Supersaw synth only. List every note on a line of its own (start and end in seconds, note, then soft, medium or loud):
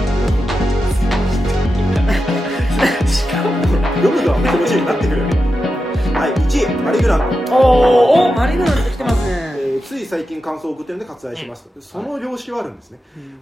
0.07 0.26 F#3 medium
0.07 0.26 F#4 medium
0.07 0.26 G#4 medium
0.07 0.26 A#4 medium
0.07 0.26 F5 medium
0.28 0.42 F#3 medium
0.28 0.42 F#4 medium
0.28 0.42 G#4 medium
0.28 0.42 A#4 medium
0.28 0.42 F5 loud
0.49 0.58 F#3 medium
0.49 0.58 F#4 medium
0.49 0.58 G#4 medium
0.49 0.58 A#4 medium
0.49 0.58 F#5 medium
0.60 0.79 F#3 medium
0.60 0.79 F#4 medium
0.60 0.79 G#4 medium
0.60 0.79 A#4 medium
0.60 0.79 F5 loud
0.81 0.89 F#3 medium
0.81 0.89 F#4 medium
0.81 0.89 G#4 medium
0.81 0.89 A#4 medium
0.81 0.89 F5 loud
0.91 1.10 F#3 medium
0.91 1.10 F#4 medium
0.91 1.10 G#4 medium
0.91 1.10 F5 loud
1.12 1.31 F#3 medium
1.12 1.31 F#4 medium
1.12 1.31 G#4 medium
1.12 1.31 A#4 medium
1.12 1.31 F5 medium
1.44 1.52 F#3 medium
1.44 1.52 F#4 medium
1.44 1.52 G#4 medium
1.44 1.52 A#4 medium
1.44 1.52 F5 medium
1.54 1.63 F#3 loud
1.54 1.63 F#4 medium
1.54 1.63 G#4 medium
1.54 1.63 A#4 medium
1.54 1.63 F#5 loud
1.75 1.93 F#3 loud
1.75 1.93 F#4 medium
1.75 1.93 G#4 medium
1.75 1.93 A#4 medium
1.75 1.93 G#5 loud
1.96 2.10 C#4 medium
1.96 2.10 G#4 medium
1.96 2.10 F5 loud
2.17 2.26 C#4 medium
2.17 2.26 G#4 medium
2.17 2.26 B4 medium
2.17 2.26 D#5 medium
2.17 2.26 G#5 medium
2.28 2.47 C#4 medium
2.28 2.47 G#4 medium
2.28 2.47 B4 medium
2.28 2.47 D#5 medium
2.28 2.47 F5 loud
2.49 2.57 C#4 medium
2.49 2.57 G#4 medium
2.49 2.57 B4 medium
2.49 2.57 D#5 medium
2.49 2.57 F5 loud
2.59 2.78 C#4 loud
2.59 2.78 G#4 medium
2.80 2.99 C#4 medium
2.80 2.99 G#4 medium
2.80 2.99 B4 medium
2.80 2.99 D#5 medium
2.80 2.99 F5 medium
3.01 3.20 C#4 medium
3.22 3.40 C#4 medium
3.22 3.40 G#4 medium
3.22 3.40 B4 medium
3.22 3.40 D#5 medium
3.22 3.40 F5 medium
3.43 3.61 C#4 medium
3.43 3.61 G#4 medium
3.43 3.61 B4 medium
3.43 3.61 D#5 medium
3.43 3.61 F5 medium
3.64 3.78 C#4 medium
3.64 3.78 G#4 medium
3.64 3.78 B4 medium
3.85 3.93 C#4 medium
3.85 3.93 G#4 medium
3.85 3.93 B4 medium
3.85 3.93 D#5 medium
3.85 3.93 G#5 medium
3.96 4.14 C#4 medium
3.96 4.14 G#4 medium
3.96 4.14 B4 medium
3.96 4.14 D#5 medium
3.96 4.14 F5 loud
4.17 4.24 C#4 medium
4.17 4.24 G#4 medium
4.17 4.24 B4 medium
4.17 4.24 D#5 medium
4.17 4.24 F5 loud
4.27 4.45 C#4 loud
4.27 4.45 G#4 medium
4.27 4.45 B4 medium
4.27 4.45 D#5 medium
4.27 4.45 F5 loud
4.48 4.66 C#4 medium
4.48 4.66 G#4 medium
4.48 4.66 B4 medium
4.48 4.66 D#5 medium
4.48 4.66 F5 medium
4.69 4.87 C#4 medium
4.69 4.87 G#4 medium
4.69 4.87 B4 medium
4.69 4.87 D#5 medium
4.69 4.87 A#5 medium
4.90 5.08 C#4 medium
4.90 5.08 G#4 medium
4.90 5.08 B4 medium
4.90 5.08 D#5 medium
4.90 5.08 F5 medium
5.11 5.29 C#4 medium
5.11 5.29 G#4 medium
5.11 5.29 B4 medium
5.11 5.29 D#5 medium
5.11 5.29 F5 medium
5.31 5.46 B3 medium
5.31 5.46 F#4 medium
5.31 5.46 A#4 medium
5.31 5.46 C#5 medium
5.31 5.46 D#5 medium
5.52 5.61 B3 medium
5.52 5.61 F#4 medium
5.52 5.61 A#4 medium
5.52 5.61 C#5 medium
5.52 5.61 F#5 medium
5.64 5.82 B3 medium
5.64 5.82 F#4 medium
5.64 5.82 A#4 medium
5.64 5.82 C#5 medium
5.64 5.82 D#5 medium
5.85 5.92 B3 medium
5.85 5.92 F#4 medium
5.85 5.92 A#4 medium
5.85 5.92 C#5 medium
5.85 5.92 D#5 loud
5.94 6.13 B3 medium
5.94 6.13 F#4 medium
5.94 6.13 A#4 medium
5.94 6.13 C#5 medium
5.94 6.13 D#5 loud
6.15 6.34 B3 medium
6.15 6.34 F#4 medium
6.15 6.34 A#4 medium
6.15 6.34 C#5 medium
6.15 6.34 D#5 medium
6.36 6.55 B3 medium
6.36 6.55 F#4 medium
6.36 6.55 A#4 medium
6.36 6.55 C#5 medium
6.36 6.55 G#5 medium
6.57 6.76 B3 medium
6.57 6.76 F#4 medium
6.57 6.76 A#4 medium
6.57 6.76 C#5 medium
6.57 6.76 D#5 medium
6.78 6.97 B3 medium
6.78 6.97 F#4 medium
6.78 6.97 A#4 medium
6.78 6.97 C#5 medium
6.78 6.97 D#5 medium
6.99 7.13 B3 medium
6.99 7.13 F#4 medium
6.99 7.13 A#4 medium
6.99 7.13 D#5 medium
7.20 7.29 B3 medium
7.20 7.29 F#4 medium
7.20 7.29 A#4 medium
7.20 7.29 C#5 medium
7.20 7.29 F#5 medium
7.32 7.50 B3 medium
7.32 7.50 F#4 medium
7.32 7.50 A#4 medium
7.32 7.50 C#5 medium
7.32 7.50 D#5 loud
7.53 7.60 B3 medium
7.53 7.60 F#4 medium
7.53 7.60 A#4 medium
7.53 7.60 C#5 medium
7.53 7.60 D#5 medium
7.62 7.81 B3 loud
7.62 7.81 F#4 medium
7.62 7.81 D#5 loud
7.83 8.02 B3 medium
7.83 8.02 F#4 medium
7.83 8.02 A#4 medium
7.83 8.02 C#5 medium
7.83 8.02 D#5 medium
8.16 8.23 B3 medium
8.16 8.23 F#4 medium
8.16 8.23 A#4 medium
8.16 8.23 C#5 medium
8.16 8.23 D#5 loud
8.25 8.34 B3 medium
8.25 8.34 F#4 medium
8.25 8.34 A#4 medium
8.25 8.34 C#5 medium
8.25 8.34 F#5 loud
8.37 8.44 C#5 medium
8.46 8.64 B3 loud
8.46 8.64 F#4 medium
8.46 8.64 A#4 medium
8.46 8.64 C#5 medium
8.46 8.64 G#5 loud
8.67 8.80 F#3 medium
8.67 8.80 F#4 medium
8.67 8.80 G#4 medium
8.67 8.80 A#4 medium
8.67 8.80 F5 medium
9.09 9.25 F#3 medium
9.09 9.25 F#4 medium
9.09 9.25 G#4 medium
9.09 9.25 A#4 medium
9.09 9.25 F5 medium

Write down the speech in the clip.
ボヨンボヨン。しかも。読む側の気持ちになってくれよ。はい1位マリグラント。おお、おマリグナント来てますね。えーつい最近感想を送ってるので割愛します、その良識はあるんですね、うん。